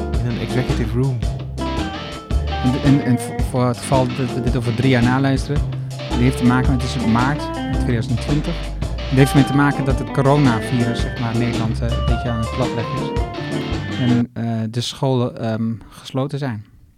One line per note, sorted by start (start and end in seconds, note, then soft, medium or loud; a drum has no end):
0.00 0.12 D2 medium
0.00 0.12 G3 medium
0.00 0.12 A3 medium
0.00 0.12 B3 medium
0.00 0.12 D4 medium
0.00 0.13 F4 medium
0.13 0.67 A1 medium
0.13 muted overdriven electric guitar stroke soft
0.13 kick loud
0.13 closed hi-hat medium
0.30 0.52 G3 medium
0.30 0.51 B3 medium
0.30 0.51 F4 medium
0.30 0.51 A4 medium
0.48 0.66 G3 medium
0.48 0.66 A3 medium
0.48 0.66 B3 medium
0.48 0.67 D4 medium
0.48 0.67 F4 medium
0.48 closed hi-hat medium
0.57 0.73 G3 medium
0.57 0.73 B3 medium
0.57 0.73 F4 medium
0.57 0.73 A4 medium
0.67 1.00 B1 medium
0.67 snare loud
0.67 closed hi-hat medium
0.84 muted overdriven electric guitar stroke soft
1.02 muted upright bass stroke soft
1.02 closed hi-hat medium
1.22 1.75 C2 medium
1.22 kick loud
1.22 closed hi-hat medium
1.40 muted overdriven electric guitar stroke soft
1.57 1.75 G3 medium
1.57 1.75 A#3 medium
1.57 1.75 C4 medium
1.57 1.75 D4 medium
1.57 1.76 E4 medium
1.57 closed hi-hat medium
1.61 1.80 E4 medium
1.66 1.75 C4 medium
1.66 1.75 E4 medium
1.66 1.75 A#4 medium
1.66 1.75 D5 medium
1.76 2.09 E2 medium
1.76 1.97 G4 medium
1.76 muted overdriven electric guitar stroke soft
1.76 snare loud
1.76 closed hi-hat medium
1.94 2.15 C4 medium
1.94 2.15 E4 medium
1.94 2.48 A4 medium
1.94 2.14 A#4 medium
1.94 2.14 D5 medium
2.11 muted upright bass stroke soft
2.11 closed hi-hat medium
2.30 2.83 D2 medium
2.30 muted overdriven electric guitar stroke soft
2.30 kick loud
2.30 closed hi-hat medium
2.48 2.69 C4 medium
2.48 2.69 E4 medium
2.48 2.68 A#4 medium
2.48 2.68 D5 medium
2.52 2.68 G4 medium
2.66 2.86 D4 medium
2.66 closed hi-hat medium
2.73 2.90 C4 medium
2.73 2.90 E4 medium
2.73 2.90 A#4 medium
2.73 2.89 D5 medium
2.85 3.37 A2 medium
2.85 3.39 A#3 medium
2.85 snare loud
2.85 closed hi-hat medium
3.01 muted overdriven electric guitar stroke soft
3.19 closed hi-hat medium
3.39 3.92 G2 medium
3.39 kick loud
3.39 closed hi-hat medium
3.56 muted overdriven electric guitar stroke soft
3.74 closed hi-hat medium
3.83 3.92 G3 medium
3.83 3.92 B3 medium
3.83 3.93 F4 medium
3.83 3.93 A4 medium
3.93 4.46 F2 medium
3.93 muted overdriven electric guitar stroke soft
3.93 snare loud
3.93 closed hi-hat medium
4.10 4.31 G3 medium
4.10 4.31 B3 medium
4.10 4.31 F4 medium
4.10 4.31 A4 medium
4.27 4.45 G3 medium
4.27 4.45 A3 medium
4.27 4.46 B3 medium
4.27 4.46 D4 medium
4.27 4.46 F4 medium
4.27 closed hi-hat medium
4.47 5.00 G2 medium
4.47 muted overdriven electric guitar stroke soft
4.47 kick loud
4.47 closed hi-hat medium
4.65 4.86 G3 medium
4.65 4.86 B3 medium
4.65 4.85 F4 medium
4.65 4.85 A4 medium
4.82 5.00 G3 medium
4.82 5.00 A3 medium
4.82 5.00 B3 medium
4.82 5.00 D4 medium
4.82 5.01 E4 medium
4.82 closed hi-hat medium
4.91 5.07 G3 medium
4.91 5.07 B3 medium
4.91 5.07 F4 medium
4.91 5.07 A4 medium
5.02 5.54 A2 medium
5.02 snare loud
5.02 closed hi-hat medium
5.19 muted overdriven electric guitar stroke soft
5.36 kick medium
5.36 snare soft
5.36 closed hi-hat medium
5.56 6.09 C3 medium
5.56 kick loud
5.56 closed hi-hat medium
5.73 muted overdriven electric guitar stroke soft
5.90 closed hi-hat medium
5.99 6.08 C4 medium
5.99 6.09 E4 medium
5.99 6.09 A#4 medium
5.99 6.09 D5 medium
6.09 6.63 C2 medium
6.09 muted overdriven electric guitar stroke soft
6.09 snare loud
6.09 closed hi-hat medium
6.13 6.67 A4 medium
6.26 6.48 C4 medium
6.26 6.48 E4 medium
6.26 6.47 A#4 medium
6.26 6.47 D5 medium
6.44 6.62 G3 medium
6.44 6.63 A#3 medium
6.44 6.63 C4 medium
6.44 6.63 D4 medium
6.44 6.63 E4 medium
6.44 closed hi-hat medium
6.63 7.17 D2 medium
6.63 7.01 G4 medium
6.63 muted overdriven electric guitar stroke soft
6.63 kick loud
6.63 closed hi-hat medium
6.80 7.02 C4 medium
6.80 7.02 E4 medium
6.80 7.02 A#4 medium
6.80 7.01 D5 medium
6.99 7.17 G3 medium
6.99 7.17 A#3 medium
6.99 7.17 C4 medium
6.99 7.18 D4 medium
6.99 7.18 G4 medium
6.99 closed hi-hat medium
7.04 7.38 D4 medium
7.08 7.24 C4 medium
7.08 7.24 E4 medium
7.08 7.24 A#4 medium
7.08 7.24 D5 medium
7.19 7.72 A#1 medium
7.19 snare loud
7.19 closed hi-hat medium
7.36 7.56 E4 medium
7.36 muted overdriven electric guitar stroke soft
7.54 7.85 C4 medium
7.54 closed hi-hat medium
7.73 8.26 C2 medium
7.73 8.04 G3 medium
7.73 8.05 A#3 medium
7.73 8.05 C4 medium
7.73 8.05 D4 medium
7.73 8.05 E4 medium
7.73 kick loud
7.73 closed hi-hat medium
7.90 muted overdriven electric guitar stroke soft
8.08 closed hi-hat medium
8.18 8.26 C4 medium
8.18 8.26 E4 medium
8.18 8.26 A#4 medium
8.18 8.26 D5 medium
8.27 8.80 G1 medium
8.27 muted overdriven electric guitar stroke soft
8.27 snare loud
8.27 closed hi-hat medium
8.44 8.66 C4 medium
8.44 8.65 E4 medium
8.44 8.65 A#4 medium
8.44 8.65 D5 medium
8.63 closed hi-hat medium
8.82 9.35 A#1 medium
8.82 muted overdriven electric guitar stroke soft
8.82 kick loud
8.82 closed hi-hat medium
8.99 9.20 C4 medium
8.99 9.20 E4 medium
8.99 9.20 A#4 medium
8.99 9.19 D5 medium
9.17 9.37 G4 medium
9.17 closed hi-hat medium
9.26 9.42 C4 medium
9.26 9.42 E4 medium
9.26 9.41 A#4 medium
9.26 9.41 D5 medium
9.36 9.89 F1 medium
9.36 9.73 G4 medium
9.36 snare loud
9.36 closed hi-hat medium
9.53 muted overdriven electric guitar stroke medium
9.70 9.88 G3 medium
9.70 9.88 A3 medium
9.70 9.89 B3 medium
9.70 9.89 D4 medium
9.70 9.89 E4 medium
9.70 closed hi-hat medium
9.75 10.09 D4 medium
9.90 10.43 G1 medium
9.90 kick loud
9.90 closed hi-hat medium
10.07 10.44 B3 medium
10.07 muted overdriven electric guitar stroke soft
10.25 closed hi-hat medium
10.35 10.44 G3 medium
10.35 10.44 B3 medium
10.35 10.45 F4 medium
10.35 10.45 A4 loud
10.44 10.97 A1 medium
10.44 10.66 A3 medium
10.44 muted overdriven electric guitar stroke medium
10.44 snare loud
10.44 closed hi-hat medium
10.62 10.83 G3 medium
10.62 11.17 G3 medium
10.62 10.83 B3 medium
10.62 10.83 F4 medium
10.62 10.83 A4 medium
10.78 10.97 G3 medium
10.78 10.97 A3 medium
10.78 10.97 B3 medium
10.78 10.97 D4 medium
10.78 10.98 F4 medium
10.78 closed hi-hat medium
10.99 11.52 B1 medium
10.99 muted overdriven electric guitar stroke soft
10.99 kick loud
10.99 closed hi-hat medium
11.16 11.37 G3 medium
11.16 11.37 B3 medium
11.16 11.37 F4 medium
11.16 11.37 A4 medium
11.33 11.51 G3 medium
11.33 11.52 A3 medium
11.33 11.52 B3 medium
11.33 11.52 D4 medium
11.33 11.52 F4 medium
11.33 closed hi-hat medium
11.44 11.59 G3 medium
11.44 11.59 B3 medium
11.44 11.59 F4 medium
11.44 11.59 A4 medium
11.53 12.06 C2 medium
11.53 snare loud
11.53 closed hi-hat medium
11.71 muted overdriven electric guitar stroke medium
11.89 12.08 D5 medium
11.89 snare soft
11.89 closed hi-hat medium
12.08 12.61 D2 medium
12.08 12.27 F5 medium
12.08 kick loud
12.08 closed hi-hat medium
12.26 12.45 D5 medium
12.26 muted overdriven electric guitar stroke soft
12.43 12.63 C5 medium
12.43 closed hi-hat medium
12.53 12.61 D3 medium
12.53 12.61 C4 medium
12.53 12.62 E4 medium
12.53 12.62 F#4 medium
12.62 12.95 E2 medium
12.62 12.81 A#4 medium
12.62 muted overdriven electric guitar stroke soft
12.62 snare loud
12.62 closed hi-hat medium
12.79 13.00 D3 medium
12.79 13.00 C4 medium
12.79 13.00 E4 medium
12.79 13.00 F#4 medium
12.83 13.00 C5 medium
12.96 13.14 F#3 medium
12.96 13.14 A3 medium
12.96 13.15 C4 medium
12.96 13.15 D4 medium
12.96 13.15 E4 medium
12.96 muted upright bass stroke soft
12.96 closed hi-hat medium
13.01 13.18 A#4 medium
13.16 13.69 F#2 medium
13.16 13.37 F4 medium
13.16 muted overdriven electric guitar stroke soft
13.16 kick loud
13.16 closed hi-hat medium
13.34 13.55 D3 medium
13.34 13.55 C4 medium
13.34 13.55 D4 medium
13.34 13.55 E4 medium
13.34 13.54 F#4 medium
13.50 13.68 F#3 medium
13.50 13.69 A3 medium
13.50 13.69 C4 medium
13.50 13.69 D4 medium
13.50 13.69 E4 medium
13.50 closed hi-hat medium
13.55 13.73 F4 medium
13.61 13.77 D3 medium
13.61 13.76 C4 medium
13.61 13.76 E4 medium
13.61 13.76 F#4 medium
13.71 14.21 G2 medium
13.71 13.92 D4 medium
13.71 snare medium
13.88 14.08 C4 medium
13.88 muted overdriven electric guitar stroke medium
13.88 snare medium
14.08 14.21 A#3 medium
14.08 snare loud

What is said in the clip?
In een executive room. En, en, en voor het geval dat we dit over drie jaar naluisteren, die heeft te maken met, het is maart 2020. En dat heeft ermee te maken dat het coronavirus, zeg maar, Nederland uh, een beetje aan het platleggen is. En uh, de scholen um, gesloten zijn.